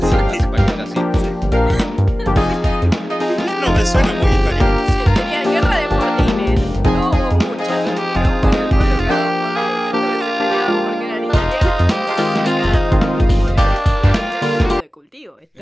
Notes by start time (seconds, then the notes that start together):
Already playing: F3 C4 D#4 F4 G#4
0.01 F1 F3 C4 D#4 G#4, closed hi-hat
0.11 G1 F3 A#3 D4 F4 G4 A#4 F5, kick, closed hi-hat
0.29 closed hi-hat
0.40 G2, kick, closed hi-hat
0.58 G2 F4 G4 A#4 F5, kick, snare, closed hi-hat
0.68 snare, closed hi-hat
0.86 closed hi-hat
0.96 F3 A#3 D4 G4, closed hi-hat
1.14 kick, snare, closed hi-hat
1.24 closed hi-hat
1.42 G1, closed hi-hat
1.52 A#1 F3 A#3 D4 F4 G4 A#4 F5, closed hi-hat
1.70 A#1, kick, closed hi-hat
1.80 snare, closed hi-hat
1.98 G2, closed hi-hat
2.08 kick, closed hi-hat
2.26 G1 F3 A#3 D4 G4, closed hi-hat
2.36 F1 F3 C4 D#4 F4 G#4 D#5, kick, closed hi-hat, crash
2.54 closed hi-hat
2.64 F2 D#4 F4 G#4 D#5, kick, closed hi-hat
2.82 F2, closed hi-hat
2.92 snare, closed hi-hat
3.10 D#4 F4 G#4 D#5, closed hi-hat
3.20 F3 C4 D#4 G#4, open hi-hat
3.38 F4, snare, closed hi-hat
3.48 G4, closed hi-hat
3.66 F1 F3 C4 D#4 F4, closed hi-hat
3.76 kick, closed hi-hat
3.94 G#1 F3 C4 D4 D#4 G#4, kick, closed hi-hat
4.04 D#4, snare, closed hi-hat
4.23 G#1 G4, kick, closed hi-hat
4.32 G1, kick, open hi-hat
4.50 F1 F4, closed hi-hat
4.60 G1 F3 A#3 D4 F4 G4 A#4, kick, closed hi-hat
4.78 closed hi-hat
4.88 G2, kick, closed hi-hat
5.06 G2 A#3 F4 G4 A#4, kick, closed hi-hat
5.16 snare, closed hi-hat
5.34 closed hi-hat
5.44 F3 A#3 D4 G4, open hi-hat
5.62 kick, snare, closed hi-hat
5.73 D4, closed hi-hat
5.91 G1 F3 A#3 D4 G4, closed hi-hat
6.01 A#3 F4 G4 A#4, closed hi-hat
6.19 A#1 F3 G#3 D4 G4, kick, closed hi-hat
6.25 A#3, snare, closed hi-hat
6.47 A#1, closed hi-hat
6.56 F1, kick, open hi-hat
6.75 G1, closed hi-hat
6.85 F1 F3 G#3 C4 D#4 F4 G#4 C5 F5 G#5 D#6, kick, closed hi-hat
7.03 closed hi-hat
7.12 F2 G#3 D#4 F4 G#4, kick, closed hi-hat
7.30 F2, closed hi-hat
7.40 snare, closed hi-hat
7.58 G#3 D#4 F4 G#4, closed hi-hat
7.68 F3 C4 D#4 G#4, open hi-hat
7.84 E4, snare, closed hi-hat
7.88 F4
7.96 G4, closed hi-hat
8.15 F1 F3 C4 D#4 F4 G#4, closed hi-hat
8.25 kick, closed hi-hat
8.43 G#1 F3 C4 D4 D#4 G#4, kick, closed hi-hat
8.52 D#4, snare, closed hi-hat
8.71 G#1 G4, kick, closed hi-hat
8.81 G1, kick, open hi-hat
8.99 F1 F4, closed hi-hat
9.09 F3 G3 A#3 D4 F4 G4 A#4 G5 D6
9.55 G3 A#3 F4 G4 G#4
9.93 F3 A#3 D4 G4
10.21 F4
10.39 F3 A#3 D4 G4
10.49 G3 A#3 F4 G4
10.67 F3 G#3 D4 F4
10.74 A#3
11.29 G#3 D4 D#4 C5 D#5 F5 D#6, kick, closed hi-hat, tambourine
11.33 F1 F3 D#4 F4
11.51 closed hi-hat
11.61 F2 F3 G#3 D#4 F4, kick, closed hi-hat, tambourine
11.79 F2, closed hi-hat
11.89 G4, snare, closed hi-hat, tambourine
12.07 F3 G#3 D#4 F4, closed hi-hat
12.17 D#3 G#3 C4 F4, open hi-hat, tambourine
12.35 snare, closed hi-hat
12.45 D#3 G#3 C4 F4, closed hi-hat, tambourine
12.64 F1, closed hi-hat
12.73 D#4, kick, closed hi-hat
12.91 G#1 D#3 G#3 C4 F4, kick, closed hi-hat
13.01 D#3 G#3 C4 F4, snare, closed hi-hat, tambourine
13.20 G#1, kick, closed hi-hat
13.29 G1, kick, open hi-hat, tambourine
13.48 F1, closed hi-hat
13.57 G1 G3 A#3 D4 F4 G4 A#4 G5 D6, kick, closed hi-hat, tambourine
13.76 closed hi-hat
13.86 G2, kick, closed hi-hat, tambourine
14.03 G2 G3 A#3 F4 G4, kick, closed hi-hat
14.14 F4, snare, closed hi-hat, tambourine
14.32 closed hi-hat
14.42 D3 G3 A#3 F4, open hi-hat, tambourine
14.60 kick, snare, closed hi-hat
14.65 F#4
14.70 D3 G3 A#3 F4 G4, closed hi-hat, tambourine